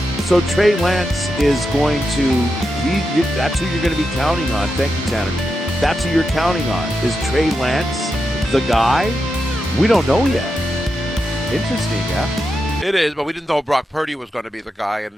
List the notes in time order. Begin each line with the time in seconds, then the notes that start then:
Already playing: C3 E3 G3 C4 E4 C5 G5
0.17 F1 F2 C3 F3 A3 C4 F4 A5, snare, crash
0.48 F2 C3 F3 D4 D5, crash
0.78 F1 F2 C3 F3 D4 D5, crash
1.09 G1 F2 C3 F3, kick, crash
1.38 A1 A2 E3 E4 E5, kick, crash
1.42 A3 C4 E4
1.56 snare
1.69 A1 A2 E3 A3, crash
1.82 E4
1.86 E5
2.00 A1 A2 E3 A3, crash
2.29 E2 A2 E3 A3 G4 G5, crash
2.58 D2 D3 F4 F5
2.62 A3 D4 F4 D5, snare, crash
2.94 D3 A3 D4, crash
3.22 D2 D3 A3 D4 D5, crash
3.52 C2 C3 E3 G3 C4 C5, kick, crash
3.57 E4 C5 G5
3.83 C2 C3 G3 C4 C5, kick, crash
4.13 C2 C3 G3 C4, crash
4.45 C2 C3 G3 C4, crash
4.75 E2 C3 G3 C4, crash
5.05 F1 F2 C3 F3 A3 C4 F4 A5, snare, crash
5.10 F4
5.37 F2 C3 F3 D4 D5, crash
5.67 F1 F2 C3 F3 D4 D5, crash
5.84 kick
5.98 F1 F2 C3 F3, kick, crash
6.28 A1 A2 E3 A3 C4 E4 E5, kick, crash
6.59 A1 A2 E3 A3, crash
6.74 E4 E5
6.90 A1 A2 E3 A3, crash
7.21 C#2 A2 E3 A3 G4 G5, crash
7.51 D2 D3 A3 D4 F4 D5 F5, snare, crash
7.81 D3 A3 D4, crash
8.11 B1 D3 A3 D4 D5, crash
8.40 C2 C3 E3 G3 C4 E4 C5 G5, kick, crash
8.45 C4 C5
8.73 C2 C3 G3 C4 C5, kick, crash
9.03 C2 C3 G3 C4, crash
9.34 C2 C3 G3 C4, crash
9.64 E2 C3 G3 C4, crash
9.94 F1 F2 C3 F3 A3 C4 F4 C5 A5, snare, crash
10.25 F2 C3 F3 D4 D5, crash
10.55 F1 F2 C3 F3, crash
10.85 A#1 F2 C3 F3, kick, crash
11.16 A1 A2 E3 A3 C4 D4 E4 C5 D5, kick, crash
11.46 A1 A2 E3 A3, crash
11.63 E4 E5
11.77 A1 A2 E3 A3 E4 E5, crash
12.07 C2 A2 E3 A3, crash
12.38 D2 D3 A3 D4 F4 A4 D5 A5, snare, crash
12.68 D3 A3 D4, crash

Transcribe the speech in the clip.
So Trey Lance is going to he. You, that's who you're going to be counting on. Thank you, Tanner. That's who you're counting on. Is Trey Lance the guy? We don't know yet. Interesting, yeah. It is, but we didn't know Brock Purdy was going to be the guy, and